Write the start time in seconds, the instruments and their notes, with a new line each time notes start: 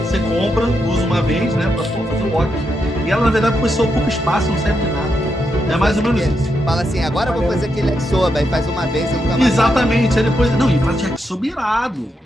Already playing: trombone section A2 E3, analog synth pad E3 A3 E4 C5, french horn section C4 E4, violin section C5 E5
0.09 double bass section A1, analog synth bass A2, cello section A2, synth pluck A3, viola section A4, taiko
0.24 analog synth bass A2, cello section A2, viola section G4, synth pluck A4
0.38 double bass section A1, cello section A2, analog synth bass A3, synth pluck E4, viola section A4
0.52 analog synth bass A2, cello section A2, synth pluck A3, viola section A4, taiko
0.67 double bass section A1, analog synth bass A2, cello section A2, synth pluck C4, viola section G4
0.81 analog synth bass A3, taiko mid
0.95 double bass section A1, analog synth bass A2, cello section A2, synth pluck A3, viola section A4, taiko
1.10 cello section A2, analog synth bass A3, synth pluck E4, viola section G4, taiko mid
1.24 double bass section A1, analog synth bass A2, cello section A2, synth pluck A3, viola section A4, taiko
1.39 analog synth bass A2, cello section A2, viola section G4, synth pluck A4
1.53 double bass section A1, analog synth bass A2, cello section A2, viola section A4, synth pluck A4, taiko mid
1.67 analog synth bass A2, cello section A2, synth pluck A3, viola section A4, taiko
1.82 analog synth bass A2
1.96 cello section A2, analog synth bass A3, synth pluck E4, viola section A4
2.09 double bass section A1, cello section A2, analog synth bass A2, synth pluck A3, viola section A4
2.23 cello section A2, analog synth bass A2, synth pluck C4, viola section G4
2.37 double bass section D2, analog synth bass D2, trombone section A2 E3, cello section D3, synth pluck D3, analog synth pad E3 A3 F#4 A4, french horn section A3 F#4, viola section F#4, violin section A4 E5, taiko
2.52 analog synth bass D2, cello section D3, synth pluck D4, viola section E4
2.67 double bass section D2, cello section D3, analog synth bass D3, synth pluck A3, viola section F#4
2.81 analog synth bass D2, synth pluck D3, cello section D3, viola section F#4, taiko
2.95 analog synth bass D2, double bass section D2, cello section D3, synth pluck F#3, viola section E4
3.10 analog synth bass D3, taiko mid
3.24 analog synth bass D2, double bass section D2, synth pluck D3, cello section D3, viola section F#4, taiko
3.38 analog synth bass D3, cello section D3, synth pluck A3, viola section E4, taiko mid
3.52 analog synth bass D2, double bass section D2, synth pluck D3, cello section D3, viola section F#4, taiko
3.67 analog synth bass D2, cello section D3, synth pluck D4, viola section E4
3.81 analog synth bass D2, double bass section D2, cello section D3, synth pluck D4, viola section F#4, taiko mid
3.95 analog synth bass D2, cello section D3, synth pluck D3, viola section F#4, taiko
4.10 analog synth bass D2
4.24 analog synth bass D3, cello section D3, synth pluck A3, viola section F#4
4.38 analog synth bass D2, double bass section D2, cello section D3, synth pluck D3, viola section F#4
4.53 analog synth bass D2, cello section D3, synth pluck F#3, viola section E4
4.67 analog synth bass D2, double bass section D2, cello section D3, synth pluck D3, viola section F#4, taiko
4.81 analog synth bass D2, cello section D3, synth pluck D4, viola section E4
4.95 double bass section D2, analog synth bass D3, cello section D3, synth pluck A3, viola section F#4
5.10 analog synth bass D2, synth pluck D3, cello section D3, viola section F#4, taiko
5.25 double bass section D2, analog synth bass D2, cello section D3, synth pluck F#3, viola section E4
5.39 analog synth bass D3, taiko mid
5.52 analog synth bass D2, double bass section D2, synth pluck D3, cello section D3, viola section F#4, taiko
5.67 analog synth bass D3, cello section D3, synth pluck A3, viola section E4, taiko mid
5.82 double bass section D2, analog synth bass D2, synth pluck D3, cello section D3, viola section F#4, taiko
5.96 analog synth bass D2, cello section D3, synth pluck D4, viola section E4
6.10 analog synth bass D2, double bass section D2, cello section D3, synth pluck D4, viola section F#4, taiko mid
6.25 analog synth bass D2, synth pluck D3, cello section D3, viola section F#4, taiko
6.39 analog synth bass D2, taiko mid
6.53 analog synth bass D3, cello section D3, synth pluck A3, viola section F#4, taiko mid
6.67 double bass section D2, analog synth bass D2, synth pluck D3, cello section D3, viola section F#4, taiko low-mid
6.82 analog synth bass D2, cello section D3, synth pluck F#3, viola section E4, taiko low
6.96 double bass section C2, analog synth bass C2, trombone section C3 E3, cello section C3, analog synth pad E3 A3 E4 A4, synth pluck A3, french horn section A3 E4, viola section E4, violin section A4 E5, taiko
7.11 analog synth bass C2, cello section C3, viola section D4, synth pluck A4
7.25 double bass section C2, cello section C3, analog synth bass C3, synth pluck E4, viola section E4
7.39 analog synth bass C2, cello section C3, synth pluck A3, viola section E4, taiko
7.53 double bass section C2, analog synth bass C2, cello section C3, synth pluck C4, viola section D4
7.68 analog synth bass C3, taiko mid
7.81 double bass section C2, analog synth bass C2, cello section C3, synth pluck A3, viola section E4, taiko
7.96 analog synth bass C3, cello section C3, viola section D4, synth pluck E4, taiko mid
8.10 analog synth bass C2, double bass section C2, cello section C3, synth pluck A3, viola section E4, taiko
8.24 analog synth bass C2, cello section C3, viola section D4, synth pluck A4
8.39 analog synth bass C2, double bass section C2, cello section C3, viola section E4, synth pluck A4, taiko mid
8.53 analog synth bass C2, cello section C3, synth pluck A3, viola section E4, taiko
8.68 analog synth bass C2
8.81 cello section C3, analog synth bass C3, synth pluck E4, viola section E4
8.95 analog synth bass C2, double bass section C2, cello section C3, synth pluck A3, viola section E4
9.10 analog synth bass C2, cello section C3, synth pluck C4, viola section D4
9.24 analog synth bass C2, double bass section C2, cello section C3, synth pluck A3, viola section E4, taiko
9.39 analog synth bass C2, cello section C3, viola section D4, synth pluck A4
9.53 double bass section C2, cello section C3, analog synth bass C3, viola section E4, synth pluck E4
9.67 analog synth bass C2, cello section C3, synth pluck A3, viola section E4, taiko
9.82 double bass section C2, analog synth bass C2, cello section C3, synth pluck C4, viola section D4
9.96 analog synth bass C3, taiko mid
10.10 analog synth bass C2, double bass section C2, cello section C3, synth pluck A3, viola section E4, taiko
10.24 analog synth bass C3, cello section C3, viola section D4, synth pluck E4, taiko mid
10.39 double bass section C2, analog synth bass C2, cello section C3, synth pluck A3, viola section E4, taiko
10.53 analog synth bass C2, cello section C3, viola section D4, synth pluck A4
10.67 analog synth bass C2, double bass section C2, cello section C3, viola section E4, synth pluck A4, taiko mid
10.81 analog synth bass C2, cello section C3, synth pluck A3, viola section E4, taiko
10.96 analog synth bass C2
11.10 analog synth bass C3, cello section C3, synth pluck E4, viola section E4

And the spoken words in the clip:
Você compra, usa uma vez, né, pra pô, fazer wok. E ela, na verdade, só ocupa espaço não serve de nada. É mais ou menos isso. Fala assim, agora eu vou fazer aquele yakisoba, e faz uma vez e nunca mais. Exatamente. Aí depois. Não, e faz yakisoba irado.